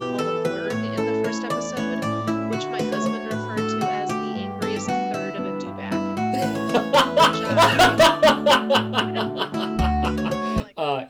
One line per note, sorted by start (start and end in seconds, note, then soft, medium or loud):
0.00 0.19 B2 medium
0.00 0.35 B3 soft
0.00 0.35 E4 soft
0.00 0.17 G4 medium
0.00 0.36 G4 medium
0.19 0.70 E3 medium
0.19 0.43 A4 medium
0.45 0.66 B3 soft
0.45 0.66 E4 soft
0.45 0.67 G4 medium
0.45 0.69 B4 medium
0.70 1.22 A2 medium
0.70 0.95 C#5 medium
0.97 1.23 A3 soft
0.97 1.23 C#4 soft
0.97 1.24 E4 soft
0.97 1.24 A4 medium
1.24 1.66 A3 soft
1.24 1.66 C#4 soft
1.24 1.66 E4 soft
1.24 1.50 C#5 medium
1.50 2.01 E2 medium
1.50 1.76 D5 medium
1.77 2.18 A3 soft
1.77 2.18 C#4 soft
1.77 2.18 E4 soft
1.77 2.00 C#5 medium
2.02 2.53 A2 medium
2.02 2.29 D5 medium
2.27 2.48 A3 soft
2.27 2.48 C#4 soft
2.27 2.52 E4 medium
2.27 2.49 E4 medium
2.53 3.05 D3 medium
2.53 2.80 F#4 medium
2.79 3.03 A3 soft
2.79 3.03 D4 soft
2.79 3.04 F#4 soft
2.79 2.92 B4 medium
2.92 3.05 C#5 medium
3.04 3.46 A3 soft
3.04 3.47 D4 soft
3.04 3.47 F#4 soft
3.04 3.30 C#5 medium
3.30 3.81 A2 medium
3.30 3.57 B4 medium
3.56 3.98 A3 soft
3.56 3.98 D4 soft
3.56 3.99 F#4 medium
3.56 3.82 A4 medium
3.81 4.33 D3 medium
3.81 4.09 F#4 medium
4.09 4.30 A3 soft
4.09 4.30 D4 soft
4.09 4.30 F#4 medium
4.09 4.58 G4 medium
4.35 4.86 G2 medium
4.61 4.85 G3 soft
4.61 4.86 B3 soft
4.61 4.86 D4 soft
4.61 4.75 A4 medium
4.76 4.88 G4 medium
4.87 5.28 G3 soft
4.87 5.29 B3 soft
4.87 5.29 D4 medium
4.87 5.12 F#4 medium
5.14 5.64 D3 medium
5.14 5.91 E4 medium
5.38 5.80 G3 soft
5.38 5.80 B3 soft
5.38 5.80 D4 medium
5.65 6.16 G2 medium
5.90 6.11 G3 soft
5.90 6.12 B3 soft
5.90 6.12 D4 medium
5.90 6.16 E4 medium
6.17 6.67 A2 medium
6.17 6.44 F#4 medium
6.42 6.67 E3 soft
6.42 6.68 A3 soft
6.42 6.68 C#4 soft
6.42 6.55 B4 medium
6.55 6.68 C#5 medium
6.68 7.10 E3 soft
6.68 7.10 A3 soft
6.68 7.10 C#4 soft
6.68 6.94 C#5 medium
6.94 7.45 E2 medium
6.94 7.18 B4 medium
7.20 7.62 E3 soft
7.20 7.62 A3 soft
7.20 7.63 C#4 soft
7.20 7.26 A4 medium
7.26 7.33 B4 medium
7.33 7.45 A4 medium
7.45 7.98 A2 medium
7.45 7.70 B4 medium
7.72 7.93 E3 soft
7.72 7.94 A3 soft
7.72 7.94 C#4 soft
7.72 7.98 C#5 medium
7.98 8.48 D3 medium
7.98 9.49 D5 medium
8.23 8.47 A3 soft
8.23 8.47 D4 soft
8.23 8.48 F#4 medium
8.48 8.90 A3 soft
8.48 8.90 D4 soft
8.48 8.91 F#4 soft
8.74 9.25 A2 medium
9.00 9.42 A3 soft
9.00 9.42 D4 soft
9.00 9.43 F#4 medium
9.26 9.77 D3 medium
9.52 9.73 A3 soft
9.52 9.73 D4 soft
9.52 9.78 E4 medium
9.52 9.74 F#4 soft
9.79 10.33 D2 medium
9.79 10.29 D3 medium
9.79 10.03 F#4 medium
10.03 10.27 A3 soft
10.03 10.28 D4 soft
10.03 10.28 F#4 medium
10.03 10.17 B4 medium
10.18 10.30 C#5 medium
10.28 10.55 A3 soft
10.28 10.60 D4 soft
10.28 10.60 F#4 soft
10.28 10.57 C#5 medium
10.56 10.60 A1 medium
10.56 10.60 A3 medium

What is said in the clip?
called a blurg in the first episode, which my husband referred to as the angriest third of a dewback. uh,